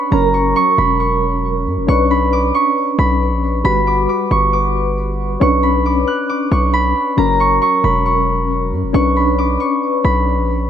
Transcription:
Already playing: C#4 D4 B4 B5 C#6
0.11 F#1 F#3 C#4 A#4 A#5
0.34 C#6
0.56 C#6
0.78 E1 B5
1.00 C#6
1.66 F#2
1.77 E1
1.87 B1 C#4 D4 B4 C#6
2.11 B5
2.33 D6
2.55 C#6
2.99 B1 B5
3.32 A#1
3.64 G1 G3 F#4 B4 B5
3.87 D6
4.09 D6
4.31 G1 C#6
4.53 D6
5.40 B1 C#4 D4 B4 C#6
5.63 B5
5.86 D6
6.07 F#6
6.29 D6
6.52 B1 C#6
6.73 B5
7.17 F#1 F#3 C#4 A#4 A#5
7.40 C#6
7.62 C#6
7.84 E1 B5
8.06 C#6
8.72 F#2
8.83 E1
8.93 B1 C#4 D4 B4 C#6
9.16 B5
9.39 D6
9.60 C#6
10.04 B1 B5
10.38 A#1

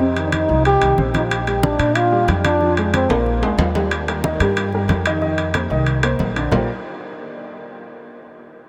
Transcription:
Already playing: F2
0.00 C3 C4, high conga
0.16 D#3 D#4, high conga, high timbale
0.27 D4
0.32 D#4, high conga, high timbale
0.49 C2 F3 F4, high conga
0.65 G4, high conga, high timbale
0.81 C2 D#3 D#4, high conga, high timbale
0.98 A#1 C4 C5, high conga
1.14 F3 D#4 F4, high conga, high timbale
1.31 high conga, high timbale
1.47 G3 G4, high conga, high timbale
1.63 D4, high conga
1.79 A#2 D4 D5, high conga, high timbale
1.95 F4, high conga, high timbale
2.12 G3 G4, high conga
2.28 F2, high conga, high timbale, low timbale
2.44 D4 F4 F5, high conga, high timbale
2.61 F3 F4, high conga
2.77 G#3 G#4, high conga, high timbale
2.94 C4, high conga, high timbale
3.09 A#1 A#3 A#4, high conga, high timbale
3.26 high conga
3.42 D2 G#3 G#4, high conga, high timbale
3.58 D#2 F4 F5, high conga, low timbale
3.75 G3 G4, high conga, low timbale
3.91 high conga, high timbale
4.08 G3 G4 A#4, high conga, high timbale
4.24 D#3 D#4 D#5, high conga
4.40 G2 G3 G4 A#4, high conga, high timbale
4.56 high conga, high timbale
4.72 G3 G4 A#4, high conga
4.88 F2, high conga, high timbale, low timbale
5.06 D#3 D#4 D#5, high timbale
5.21 D#3 D#4 D#5, high conga
5.38 high conga, high timbale
5.54 A#3 A#4 C5, high conga, high timbale
5.70 C2 D#3 D#4 D#5, high conga
5.86 high conga, high timbale
6.03 A#3 A#4 C5, high conga, high timbale
6.19 A#1, high conga, low timbale
6.36 D3 D4 D5, high timbale
6.51 A#1 A#3 F4 G4 A#4 C5 D5, low conga, low timbale

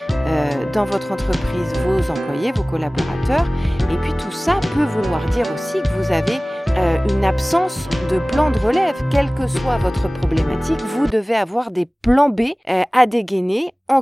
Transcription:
Already playing: E3 B3 D4 F#4 G4 B4 D5
0.09 C2 C3 C4 D4 E4 C5 E5, kick, closed hi-hat
0.46 B4
0.51 C5, closed hi-hat
0.92 closed hi-hat
1.19 G1, snare
1.32 A1 C3 C4 D4 E4 C5, muted hollow-body jazz guitar stroke, snare, closed hi-hat
1.74 B1 B3 E4 G4, closed hi-hat
1.99 kick, snare
2.15 B3 E4 G4, closed hi-hat
2.56 C2, kick, closed hi-hat
2.96 F1 F3 G#3 C4 D#4 G4 G#4 A#4 G5, snare, closed hi-hat
3.23 kick
3.38 F1, kick, closed hi-hat
3.65 kick
3.79 E1 E3 G3 B3 D4 F#4 G4 G#4 A4 F#5, kick, closed hi-hat
3.88 A4
4.22 closed hi-hat
4.47 G1, snare
4.61 A1 E3 B3 D4 F#4 G4 A4 B4, muted hollow-body jazz guitar stroke, snare, closed hi-hat
5.03 B1 G#3 C#4 F#4, closed hi-hat
5.14 A3 D4 G4
5.28 kick, snare
5.44 A3 D4 G4 D5, closed hi-hat
5.85 A1, kick, closed hi-hat
6.27 snare, closed hi-hat
6.66 C2 C3 G3 C4 D4 E4 C5 E5, kick, closed hi-hat
7.08 C5, closed hi-hat
7.51 snare, closed hi-hat
7.76 G1, snare
7.87 E3 C5 D5
7.91 B1 C4 D4 E4 C5, muted hollow-body jazz guitar stroke, snare, closed hi-hat
8.32 C2 A#3 D#4 F#4, closed hi-hat
8.43 B3 E4 G4
8.57 kick, snare
8.73 B3 E4 G4, closed hi-hat
8.99 C3
9.14 C2, kick, closed hi-hat
9.41 C2
9.54 F1 F3 G#3 C4 D#4 G4 G#4 A#4, snare, closed hi-hat
9.81 kick
9.96 F1, kick, closed hi-hat
10.23 kick
10.36 E1 E3 B3 D4 F#4 G4 A4 F#5, kick, closed hi-hat
10.79 closed hi-hat
11.05 G1, snare

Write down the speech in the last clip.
euh, dans votre entreprise vos employés, vos collaborateurs. Et puis tout ça peut vouloir dire aussi que vous avez euh, une absence de plan de relève. Quelle que soit votre problématique, vous devez avoir des plans B euh, à dégainer en